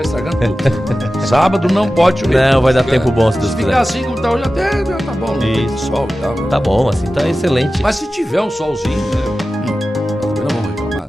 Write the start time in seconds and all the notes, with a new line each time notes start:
Already playing: C4
0.04 G#2 D#3 G#3 C4 D#4 G#4 C5, kick, closed hi-hat
0.18 closed hi-hat
0.32 G#2 C4 D#4 G#4, kick, closed hi-hat
0.45 G#4, closed hi-hat
0.59 G#2 C4 D#4 G#4 C5, snare, closed hi-hat
0.73 closed hi-hat
0.87 G#2 C4 D#4 G#4 D#5, closed hi-hat
1.00 G#6, closed hi-hat
1.14 G#2 D#3 C4 D#4 G#4 D#5, closed hi-hat
1.28 G#3, closed hi-hat
1.42 G#2 C4 D#4 G#4 F5, closed hi-hat
1.55 G#4, closed hi-hat
1.69 G#2 C4 D#4 G#4 C5 D#5, snare, closed hi-hat
1.83 G#5, closed hi-hat
1.97 G#2 C4 D#4 G#4 C5 C6, closed hi-hat
2.11 closed hi-hat
2.24 D#2 D#3 F3 D#4 F4 G4 D#5, kick, closed hi-hat
2.38 closed hi-hat
2.52 D#2 D#4 F4 A#4, kick, closed hi-hat
2.65 G4 F5, closed hi-hat
2.79 D#2 D#4 F4 G4, snare, closed hi-hat
2.93 closed hi-hat
3.07 D#2 D#4 F4 G4 F5, closed hi-hat
3.20 G6, closed hi-hat
3.34 D#2 F3 D#4 F4 G4 D#5, closed hi-hat
3.48 A#3, closed hi-hat
3.62 D#2 D#4 F4 G4 C5, closed hi-hat
3.75 G4, closed hi-hat
3.89 D#2 D#4 F4 G4 C5 F5, snare, closed hi-hat
4.03 A#5, closed hi-hat
4.17 D#2 D#4 F4 G4 C#5 D#6, closed hi-hat
4.31 closed hi-hat
4.44 C#2 C#3 E3 C#4 E4 G#4, kick, closed hi-hat
4.58 closed hi-hat
4.72 C#2 C#4 E4 G#4, kick, closed hi-hat
4.86 G#4, closed hi-hat
4.99 C#2 C#4 E4 G#4, snare, closed hi-hat
5.13 closed hi-hat
5.27 C#2 C#4 E4 G#4 C#5, closed hi-hat
5.41 G#6, closed hi-hat
5.54 C#2 E3 C#4 E4 G#4, closed hi-hat
5.68 G#3, closed hi-hat
5.82 C#2 C#4 E4 G#4, closed hi-hat
5.96 G#4, closed hi-hat
6.10 C#2 C#4 E4 G#4 A#4 E5, snare, closed hi-hat
6.23 G#5, closed hi-hat
6.37 C#2 C#4 E4 G#4 C5 C#6, closed hi-hat
6.51 closed hi-hat
6.65 F2 F3 G#3 C4 F4 G4, kick, closed hi-hat
6.77 A#4, closed hi-hat
6.92 F2 G#3 C4 F4 G4, kick, closed hi-hat
7.06 G4, closed hi-hat
7.20 F2 G#3 F4 G4, snare, clap, closed hi-hat
7.34 closed hi-hat
7.47 F2 G#3 F4 G4, closed hi-hat
7.61 G6, closed hi-hat
7.75 G#4, kick, snare
8.30 A#4
8.85 G#2 D#3 G#3 C4 D#4 G#4 C5, kick, closed hi-hat, crash
8.99 G#3, closed hi-hat
9.12 C4 D#4 A#4, kick, closed hi-hat
9.26 G#2 G#4, closed hi-hat
9.40 G#2 C4 D#4 G#4 D#5, snare, clap, closed hi-hat
9.54 G#5, closed hi-hat
9.67 G#2 C4 D#4 G#4 C5 C6, closed hi-hat
9.81 G#6, closed hi-hat
9.95 G#2 D#3 C4 D#4 G#4, closed hi-hat
10.09 G#3, closed hi-hat
10.22 G#2 C4 D#4 G#4, closed hi-hat
10.36 G#4, closed hi-hat
10.50 G#2 C4 D#4 G#4 D#5, snare, clap, closed hi-hat
10.64 G#5, closed hi-hat
10.77 C#2 C4 D#4 G#4 C6, closed hi-hat
10.91 G#6, closed hi-hat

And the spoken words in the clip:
estragando tudo. Sábado não pode chover. Não, vai dar tempo bom, se Deus se quiser. Se ficar assim como está hoje, até já tá bom, não Isso. tem sol e tal. Né? Tá bom, assim tá, tá excelente. Mas se tiver um solzinho, né? Hum, Nós também não vamos reclamar.